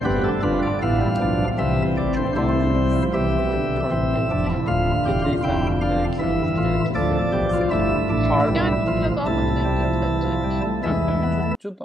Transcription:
<<
  \new Staff \with { instrumentName = "Pipe organ" } { \time 3/4 \key c \mixolydian \tempo 4 = 78 << { b'16 a'16 b'16 d''16 f''4 e''8 d''16 c''16 | c''4 e''2 | f''4 g''8 f''8 e''4 | \key a \minor d''4 e''2 |
a''2 e''4 | } \\ { g'8 f'8 e'8 d'8 c'4 | e'4 g'4 c'8 d'16 e'16 | f'8 g'16 f'16 e'8 d'8 e'8 f'8 | a'8 g'16 f'16 e'8 d'8 e'8 f'8 |
e'2 e'4 | } >> }
  \new Staff \with { instrumentName = "Pipe organ" } { \clef bass \time 3/4 \key c \mixolydian << { b8 d'8 b16 g16 f8 e4 | a8 g16 f16 e8 d8 e8 f8 | d2 e4 | \key a \minor f4 a4 g8 f8 |
a8 g16 f16 e16 f16 g16 a16 gis8 b16 a16 | } \\ { <g,, g,>8 <g,, g,>8 <a,, a,>8 <b,, b,>8 <c, c>8 <a,, a,>8 | <c, c>4 <c, c>8 <b,, b,>8 <a,, a,>8 <f,, f,>8 | <d,, d,>8 <e,, e,>8 <f,, f,>4 <g,, g,>8 <a,, a,>8 | <d, d>8 <b,, b,>8 <g,, g,>8 <a,, a,>8 <b,, b,>8 <a,, a,>8 |
<c, c>2 <e, e>4 | } >> }
>>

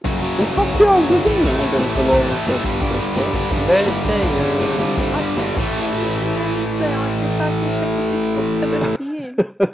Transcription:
<<
  \new Staff \with { instrumentName = "Distorted electric guitar" } { \clef bass \time 4/4 \key a \mixolydian \tempo 4 = 165 <fis, cis fis>8 <fis, cis fis>8 <fis, cis fis>8 <fis, cis fis>8 <fis, cis fis>8 <fis, cis fis>8 <fis, cis fis>8 <a, e a>8 | <a, e a>8 <a, e a>8 <a, e a>8 <a, e a>8 <a, e a>8 <a, e a>8 <a, e a>8 <g, d g>8 | <g, d g>8 <g, d g>8 <g, d g>8 <g, d g>8 <g, d g>8 <g, d g>8 <g, d g>8 <g, d g>8 | <g, d g>8 <g, d g>8 <g, d g>8 <g, d g>8 <g, d g>8 <g, d g>8 <g, d g>8 <a, e a>8~ |
<a, e a>1~ | <a, e a>1 | }
  \new Staff \with { instrumentName = "Distorted electric guitar" } { \clef bass \time 4/4 \key a \mixolydian <fis, cis fis>8 <fis, cis fis>8 <fis, cis fis>8 <fis, cis fis>8 <fis, cis fis>8 <fis, cis fis>8 <fis, cis fis>8 <a, e a>8 | <a, e a>8 <a, e a>8 <a, e a>8 <a, e a>8 <a, e a>8 <a, e a>8 <a, e a>8 <g, d g>8 | <g, d g>8 <g, d g>8 <g, d g>8 <g, d g>8 <g, d g>8 <g, d g>8 <g, d g>8 <g, d g>8 | <g, d g>8 <g, d g>8 <g, d g>8 <g, d g>8 <g, d g>8 <g, d g>8 <g, d g>8 <a, e a>8~ |
<a, e a>1~ | <a, e a>1 | }
  \new Staff \with { instrumentName = "Picked electric bass" } { \clef bass \time 4/4 \key a \mixolydian fis,,4 fis,,8 fis,,8 fis,,4 g,,8 a,,8 | a,,4 a,,4 a,,4 fis,,8 g,,8 | g,,4 g,,8 g,,8 g,,4 g,,8 g,,8 | g,,4 g,,4 g,,4 g,,8 a,,8~ |
a,,1~ | a,,1 | }
  \new DrumStaff \with { instrumentName = "Drums" } \drummode { \time 4/4 <hho bd>8 hho8 <hho sn>8 <hho bd>8 <hho bd>8 hho8 <hho sn>8 <hho bd>8 | <hho bd>8 hho8 <hho sn>8 <hho bd>8 <hho bd>8 hho8 <hho sn>8 <hho bd>8 | <hho bd>8 hho8 <hho sn>8 <hho bd>8 <hho bd>8 hho8 <hho sn>8 <hho bd>8 | <bd sn>4 sn8 sn8 <bd sn>4 sn8 <cymc bd>8 |
r4 r4 r4 r4 | r4 r4 r4 r4 | }
>>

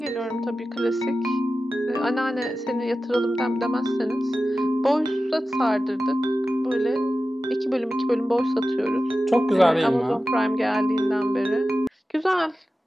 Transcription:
\new Staff \with { instrumentName = "Marimba" } { \time 5/8 \key c \minor \tempo 4 = 127 bes'8 bes4 f'8 bes8 | c'4 aes'8 d'4 | bes'8 bes4 f'8 bes8 | c'8 g'8 c'8 aes'8 c'8~ |
c'8 g'4 c'4 | c'8 g'8 c'8 aes'8 c'8~ | c'8 g'4 c'4 | c'8 g'8 c'8 aes'8 c'8~ |
c'8 g'4 c'4 | c'8 g'8 c'8 aes'8 c'8 | }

